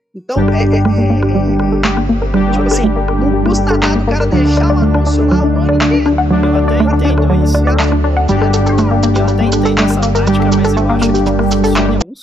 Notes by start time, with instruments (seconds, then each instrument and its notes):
0.35 analog synth bass G1, analog polysynth G3 D4 G4, synth arpeggio sound G3, ambient pad G3 G4 A4 A#4 D5
0.48 synth arpeggio sound A4, cross-stick
0.60 synth arpeggio sound A4
0.73 synth arpeggio sound A4
0.85 synth arpeggio sound A3, cross-stick
0.98 synth arpeggio sound A#3
1.10 synth arpeggio sound A#3
1.23 synth arpeggio sound G4, cross-stick
1.35 synth arpeggio sound G3
1.47 synth arpeggio sound A#3
1.60 synth arpeggio sound A4, cross-stick
1.72 synth arpeggio sound A4
1.84 analog polysynth G3 D4 G4, synth arpeggio sound A3, clap
1.97 synth arpeggio sound A#3, cross-stick
2.09 synth arpeggio sound A#3
2.22 synth arpeggio sound A#4
2.34 analog polysynth G3 D4 G4, synth arpeggio sound G3, cross-stick
2.47 synth arpeggio sound A4
2.59 synth arpeggio sound A4
2.71 synth arpeggio sound A4, cross-stick
2.84 synth arpeggio sound A3
2.96 synth arpeggio sound A#3
3.08 synth arpeggio sound A#3, cross-stick
3.21 synth arpeggio sound G4
3.33 synth arpeggio sound G3
3.46 synth arpeggio sound A#3, cross-stick
3.58 synth arpeggio sound A4
3.70 synth arpeggio sound A4
3.83 analog polysynth G3 D4 G4, synth arpeggio sound A3, cross-stick, clap
3.95 synth arpeggio sound A#3
4.07 synth arpeggio sound A#3
4.20 synth arpeggio sound A#4, cross-stick
4.32 analog synth bass D2, analog polysynth D3 A3 D4, synth arpeggio sound F#3, ambient pad F#4
4.45 synth arpeggio sound D5
4.57 synth arpeggio sound D5, cross-stick
4.70 synth arpeggio sound D5
4.82 synth arpeggio sound A3
4.94 synth arpeggio sound D4, cross-stick
5.07 synth arpeggio sound D4
5.19 synth arpeggio sound A4
5.31 synth arpeggio sound F#3, cross-stick
5.44 synth arpeggio sound D4
5.56 synth arpeggio sound D5
5.69 synth arpeggio sound D5, cross-stick
5.81 analog polysynth D3 A3 D4, synth arpeggio sound A3, clap
5.93 synth arpeggio sound D4
6.06 synth arpeggio sound D4, cross-stick
6.18 synth arpeggio sound F#5
6.30 analog polysynth D3 A3 D4, synth arpeggio sound F#3
6.43 synth arpeggio sound D5, cross-stick
6.55 synth arpeggio sound D5
6.68 synth arpeggio sound D5
6.80 synth arpeggio sound A3, cross-stick
6.93 synth arpeggio sound D4
7.05 synth arpeggio sound D4
7.17 synth arpeggio sound A4, cross-stick
7.30 synth arpeggio sound F#3
7.42 synth arpeggio sound D4
7.54 synth arpeggio sound D5, cross-stick
7.67 synth arpeggio sound D5
7.79 analog polysynth D3 A3 D4, synth arpeggio sound A3, clap
7.92 synth arpeggio sound D4, cross-stick
8.04 synth arpeggio sound D4
8.17 synth arpeggio sound F#5
8.29 analog synth bass G1, synth arpeggio sound G3, ambient pad G3 G4 A#4, analog polysynth G3 D4 G4, maracas
8.42 synth arpeggio sound A4, cross-stick
8.54 synth arpeggio sound A4, maracas
8.66 synth arpeggio sound A4, maracas
8.78 synth arpeggio sound A3, cross-stick, maracas
8.91 synth arpeggio sound A#3
9.03 synth arpeggio sound A#3, maracas
9.15 synth arpeggio sound G4, cross-stick, maracas
9.28 synth arpeggio sound G3, maracas
9.41 synth arpeggio sound A#3
9.52 synth arpeggio sound A4, cross-stick, maracas
9.65 synth arpeggio sound A4, maracas
9.78 analog polysynth G3 D4 G4, synth arpeggio sound A3, clap, maracas
9.90 synth arpeggio sound A#3, cross-stick
10.02 synth arpeggio sound A#3, maracas
10.15 synth arpeggio sound A#4, maracas
10.27 synth arpeggio sound G3, analog polysynth G3 D4 G4, cross-stick, maracas
10.40 synth arpeggio sound A4
10.52 synth arpeggio sound A4, maracas
10.64 synth arpeggio sound A4, cross-stick, maracas
10.77 synth arpeggio sound A3, maracas
10.89 synth arpeggio sound A#3
11.02 synth arpeggio sound A#3, cross-stick, maracas
11.14 synth arpeggio sound G4, maracas
11.26 synth arpeggio sound G3, maracas
11.39 synth arpeggio sound A#3, cross-stick
11.51 synth arpeggio sound A4, maracas
11.64 synth arpeggio sound A4, maracas
11.76 analog polysynth G3 D4 G4, synth arpeggio sound A3, cross-stick, clap, maracas
11.89 synth arpeggio sound A#3